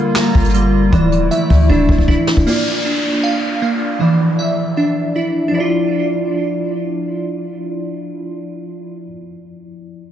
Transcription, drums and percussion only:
0.16 snare loud
0.16 clap medium
0.35 kick loud
0.35 closed hi-hat soft
0.40 closed hi-hat medium
0.44 closed hi-hat medium
0.49 closed hi-hat medium
0.54 closed hi-hat medium
0.93 kick loud
0.93 closed hi-hat medium
1.12 closed hi-hat medium
1.31 closed hi-hat medium
1.50 kick loud
1.50 open hi-hat soft
1.70 kick medium
1.89 kick medium
1.98 kick medium
2.08 kick loud
2.27 snare loud
2.37 kick loud

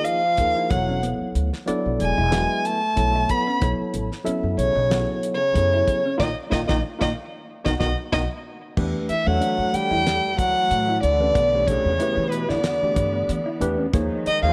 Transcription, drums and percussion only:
0.05 closed hi-hat medium
0.37 kick medium
0.37 closed hi-hat medium
0.71 kick medium
0.71 closed hi-hat medium
1.03 closed hi-hat medium
1.35 closed hi-hat medium
1.53 snare soft
1.68 closed hi-hat medium
2.00 closed hi-hat medium
2.32 snare loud
2.32 closed hi-hat medium
2.65 closed hi-hat medium
2.97 kick medium
2.97 closed hi-hat medium
3.29 kick medium
3.29 closed hi-hat medium
3.62 kick loud
3.62 closed hi-hat medium
3.94 closed hi-hat medium
4.12 snare soft
4.26 closed hi-hat medium
4.59 closed hi-hat medium
4.91 snare medium
4.91 closed hi-hat medium
5.23 closed hi-hat medium
5.55 kick medium
5.55 closed hi-hat medium
5.88 kick medium
5.88 closed hi-hat soft
6.20 kick medium
6.20 snare medium
6.52 kick medium
6.52 snare medium
6.69 kick medium
6.69 snare medium
7.01 kick medium
7.01 snare medium
7.66 kick medium
7.66 snare medium
7.80 kick medium
7.80 snare medium
8.12 kick medium
8.12 snare medium
8.77 kick loud
8.77 crash loud
9.09 closed hi-hat medium
9.42 closed hi-hat medium
9.74 closed hi-hat medium
10.07 snare medium
10.07 closed hi-hat medium
10.39 kick medium
10.39 closed hi-hat medium
10.71 closed hi-hat medium
11.03 closed hi-hat medium
11.35 kick loud
11.35 closed hi-hat medium
11.68 kick medium
11.68 closed hi-hat medium
12.00 closed hi-hat medium
12.32 closed hi-hat medium
12.50 snare soft
12.64 snare loud
12.64 closed hi-hat medium
12.96 kick medium
12.96 closed hi-hat medium
13.29 closed hi-hat medium
13.61 closed hi-hat medium
13.93 kick loud
13.93 closed hi-hat medium
14.26 closed hi-hat medium

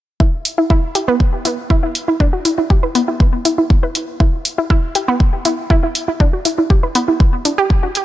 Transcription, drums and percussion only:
0.20 kick loud
0.45 open hi-hat medium
0.70 kick loud
0.95 open hi-hat medium
1.20 kick loud
1.45 open hi-hat medium
1.70 kick medium
1.95 open hi-hat medium
2.20 kick loud
2.45 open hi-hat medium
2.70 kick loud
2.95 open hi-hat medium
3.20 kick loud
3.45 open hi-hat loud
3.70 kick medium
3.95 open hi-hat medium
4.20 kick loud
4.45 open hi-hat loud
4.70 kick loud
4.95 open hi-hat loud
5.20 kick loud
5.45 open hi-hat loud
5.70 kick loud
5.95 open hi-hat loud
6.20 kick loud
6.45 open hi-hat loud
6.70 kick loud
6.95 open hi-hat loud
7.20 kick loud
7.45 open hi-hat loud
7.70 kick loud
7.95 open hi-hat medium

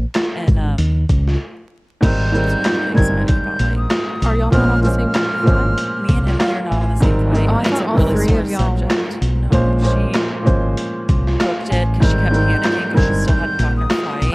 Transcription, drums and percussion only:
0.14 cross-stick medium
0.14 snare loud
0.14 closed hi-hat medium
0.47 kick loud
0.47 shaker medium
0.78 closed hi-hat medium
1.09 kick medium
1.09 closed hi-hat medium
1.09 shaker soft
1.27 snare soft
2.02 kick loud
2.02 closed hi-hat medium
2.02 crash loud
2.34 shaker medium
2.64 cross-stick medium
2.64 snare loud
2.64 closed hi-hat medium
2.97 kick loud
2.97 shaker medium
3.28 kick medium
3.28 closed hi-hat medium
3.59 closed hi-hat soft
3.59 shaker medium
3.90 cross-stick medium
3.90 snare loud
3.90 closed hi-hat medium
4.22 closed hi-hat medium
4.22 shaker medium
4.52 kick loud
4.52 closed hi-hat medium
4.84 shaker medium
5.14 cross-stick medium
5.14 snare loud
5.14 closed hi-hat medium
5.47 kick loud
5.47 shaker medium
5.78 closed hi-hat medium
6.09 kick medium
6.09 closed hi-hat medium
6.09 shaker medium
6.27 snare soft
6.40 cross-stick medium
6.40 snare loud
6.40 closed hi-hat medium
6.72 closed hi-hat medium
6.72 shaker medium
7.02 kick loud
7.02 closed hi-hat medium
7.34 shaker medium
7.64 cross-stick medium
7.64 snare loud
7.64 closed hi-hat medium
7.97 kick loud
7.97 shaker medium
8.28 kick medium
8.28 closed hi-hat medium
8.59 closed hi-hat medium
8.59 shaker medium
8.90 cross-stick medium
8.90 snare loud
8.90 closed hi-hat medium
9.22 closed hi-hat medium
9.22 shaker medium
9.52 kick loud
9.52 closed hi-hat medium
9.84 shaker medium
10.14 cross-stick medium
10.14 snare loud
10.14 closed hi-hat medium
10.47 kick loud
10.47 shaker medium
10.77 closed hi-hat medium
11.09 kick medium
11.09 closed hi-hat soft
11.09 shaker medium
11.27 snare soft
11.40 cross-stick medium
11.40 snare loud
11.40 closed hi-hat medium
11.72 closed hi-hat medium
11.72 shaker medium
12.02 kick loud
12.02 closed hi-hat medium
12.34 shaker medium
12.64 cross-stick medium
12.64 snare loud
12.64 closed hi-hat medium
12.97 kick loud
12.97 shaker medium
13.27 kick medium
13.27 closed hi-hat medium
13.59 closed hi-hat soft
13.59 shaker medium
13.90 cross-stick medium
13.90 snare loud
13.90 closed hi-hat medium
14.22 closed hi-hat medium
14.22 shaker medium

